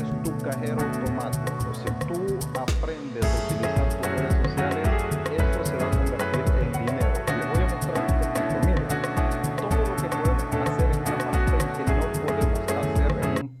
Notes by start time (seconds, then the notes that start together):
Already playing: B2 D3 A3 C#4 D4 F#4 C#5
0.12 high conga
0.25 high conga, shaker
0.39 shaker
0.52 shaker
0.66 shaker
0.78 B2 A3 C#4 D4 F#4 B4, high conga, shaker
0.93 shaker
1.06 low conga, shaker
1.20 shaker
1.33 high conga, shaker
1.47 cross-stick, high conga, shaker
1.60 low conga, shaker
1.74 shaker
1.87 cross-stick, low conga, shaker
2.01 cross-stick, high conga, shaker
2.14 shaker
2.28 high conga, shaker
2.41 high conga, shaker
2.55 cross-stick, shaker
2.68 kick, snare
3.22 F#2 A3 C#4 E4 G#4, kick, crash, low conga, shaker
3.37 shaker
3.49 high conga, shaker
3.63 F#2 A3 C#4 E4 G#4, cross-stick, high conga, shaker
3.76 kick, low conga, shaker
3.90 shaker
4.03 F#2 A3 C#4 E4 F#4, cross-stick, shaker
4.17 high conga, shaker
4.30 kick, shaker
4.44 cross-stick, high conga
4.57 F#2 A3 C#4 E4 F#4, high conga, shaker
4.71 cross-stick, shaker
4.84 F#2 A3 C#4 E4 G4, kick, shaker
4.92 G#4
4.99 shaker
5.11 high conga, shaker
5.26 cross-stick, shaker
5.38 F#2 A3 C#4 E4 B4, kick, low conga, shaker
5.53 shaker
5.66 high conga, shaker
5.79 F#2 A3 C#4 E4 G#4, high conga, shaker
5.92 kick, low conga, shaker
6.06 shaker
6.19 F#2 A3 C#4 E4 B4, cross-stick, shaker
6.34 cross-stick, high conga, shaker
6.47 kick, shaker
6.61 high conga
6.74 F#5, high conga, shaker
6.87 C#5 E5, cross-stick, shaker
7.01 A4 C#5, kick, shaker
7.15 F#4 A4, shaker
7.28 B2 A3 C#4 D4 F#4, cross-stick, high conga, shaker
7.42 shaker
7.55 kick, low conga, shaker
7.69 shaker
7.82 high conga, shaker
7.95 B2 A3 C#4 D4 E4, cross-stick, high conga, shaker
8.09 kick, low conga, shaker
8.22 shaker
8.35 B2 A3 C#4 D4 E4, cross-stick, shaker
8.50 high conga, shaker
8.63 kick, shaker
8.77 cross-stick, high conga
8.89 B2 A3 C#4 D4 F#4, high conga, shaker
9.04 cross-stick, shaker
9.17 B2 A3 C#4 D4 E4, kick, shaker
9.31 shaker
9.44 high conga, shaker
9.58 cross-stick, shaker
9.70 B2 A3 C#4 D4 A4, kick, low conga, shaker
9.85 shaker
9.98 high conga, shaker
10.11 B2 A3 C#4 D4 A4, cross-stick, high conga, shaker
10.25 kick, low conga, shaker
10.39 shaker
10.52 B2 A3 C#4 D4 A4, low conga, shaker
10.66 cross-stick, high conga, shaker
10.79 kick, shaker
10.93 high conga, shaker
11.06 B2 A3 C#4 D4 F#4, high conga, shaker
11.20 cross-stick, shaker
11.33 B2 A3 C#4 D4 F#4, kick, shaker
11.47 kick, shaker
11.60 cross-stick, high conga, shaker
11.74 shaker
11.87 F#2 F#3 A3 C#4 E4 G#4, kick, low conga, shaker
12.01 shaker
12.14 high conga, shaker
12.28 F#2 A3 C#4 E4 G#4, cross-stick, high conga, shaker
12.41 kick, low conga, shaker
12.55 shaker
12.68 F#2 A3 C#4 E4 G#4, cross-stick, shaker
12.83 high conga, shaker
12.95 kick, shaker
13.10 cross-stick, high conga
13.22 F#2 A3 C#4 E4 G#4, high conga, shaker
13.36 cross-stick, shaker